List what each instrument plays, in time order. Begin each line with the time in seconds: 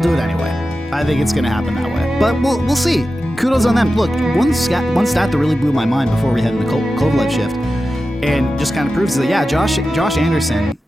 Already playing: twelve-string acoustic guitar C#3 B3 E4, cello E3, upright piano C#4 G#4 B4 E5
0.07 fingered electric bass E2, twelve-string acoustic guitar G#3
0.37 upright piano C#4 G#4 B4 E5, twelve-string acoustic guitar E4
0.71 twelve-string acoustic guitar B3
0.99 fingered electric bass E1, twelve-string acoustic guitar E2 E4, upright piano G#3 F#4 E5, cello G#3
1.34 twelve-string acoustic guitar G#3
1.53 cello B3
1.65 twelve-string acoustic guitar B3
1.96 fingered electric bass E1, twelve-string acoustic guitar G#3, cello C#4
2.28 twelve-string acoustic guitar B3, cello B3
2.59 fingered electric bass F#1, twelve-string acoustic guitar E4
2.90 twelve-string acoustic guitar B3
3.22 twelve-string acoustic guitar G#3
3.52 fingered electric bass E1, twelve-string acoustic guitar E2 E4, upright piano G3 E4, cello G#3
3.56 upright piano G#3 B4
3.86 twelve-string acoustic guitar G#3
4.04 cello B3
4.17 twelve-string acoustic guitar B3
4.48 fingered electric bass E1, twelve-string acoustic guitar G#3, cello B3
4.80 twelve-string acoustic guitar B3
5.11 fingered electric bass G#1, twelve-string acoustic guitar E4
5.43 twelve-string acoustic guitar B3
5.74 upright piano G#3 E4 B4, twelve-string acoustic guitar G#3
6.04 fingered electric bass A1, twelve-string acoustic guitar A2 E4, upright piano A3 E4 C#5, cello A3
6.38 twelve-string acoustic guitar A3
6.56 cello B3
6.69 twelve-string acoustic guitar C#4
7.00 fingered electric bass A1, twelve-string acoustic guitar A3, cello C#4
7.32 cello B3, twelve-string acoustic guitar C#4
7.63 fingered electric bass B1, twelve-string acoustic guitar E4
7.95 twelve-string acoustic guitar C#4
8.25 fingered electric bass C#2, twelve-string acoustic guitar C#3, upright piano E3 B3 C#5
8.58 twelve-string acoustic guitar C#3 E4, cello G#3
8.89 twelve-string acoustic guitar G#3
9.09 cello B3
9.21 twelve-string acoustic guitar B3, cello C#4
9.52 fingered electric bass C#2, twelve-string acoustic guitar G#3, cello D#4
9.84 twelve-string acoustic guitar B3, cello E4
10.15 fingered electric bass E2, twelve-string acoustic guitar E4
10.47 twelve-string acoustic guitar B3, cello D#4
10.66 cello C#4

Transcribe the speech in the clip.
do it anyway. I think it's going to happen that way, but we'll we'll see. Kudos on them. Look, one stat, one stat that really blew my mind before we head in the Ko- Kovalev shift, and just kind of proves that yeah, Josh Josh Anderson